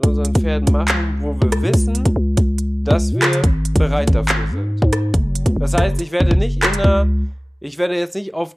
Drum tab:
HH |x-xx--x-x-----x-|x-xx--x-x-----xx|x-xx--x-x-----x-|x-xx--x-x-----xx|
CP |--------x-------|--------------x-|--------x-------|--------------x-|
SD |--------------r-|--------------r-|--------------r-|------r-------r-|
FT |----------------|----------------|----------------|----------------|
BD |o--o--o------o--|o--o--o----o----|o--o--o------o--|o--o--o---oo----|

HH |----------------|
CP |----------------|
SD |----------------|
FT |o---------------|
BD |o---------------|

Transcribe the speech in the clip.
unseren Pferden machen, wo wir wissen, dass wir bereit dafür sind. Mhm. Das heißt, ich werde nicht in einer, ich werde jetzt nicht auf